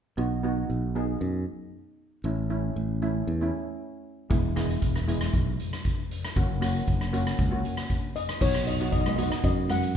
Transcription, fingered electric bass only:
0.18 B1
0.70 B1
1.21 F#2
2.24 A1
2.76 A1
3.27 E2
4.31 E1
4.82 E1
5.33 B1
6.36 F#1
6.88 F#1
7.39 C#2
8.41 B1
9.44 F#2

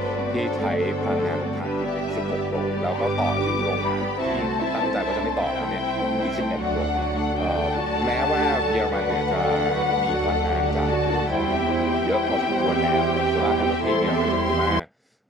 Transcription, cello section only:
Already playing: B4
0.39 A4
1.64 G4
4.20 F#4
4.61 E4
5.01 D4
5.40 E4
6.58 D4
7.75 F#4
8.14 G4
8.52 A4
8.90 B4
9.30 A4
9.70 B4
10.10 A4
10.49 G4
10.89 F#4
11.29 E4
12.48 G4
13.84 A4
14.27 G4
14.68 F#4

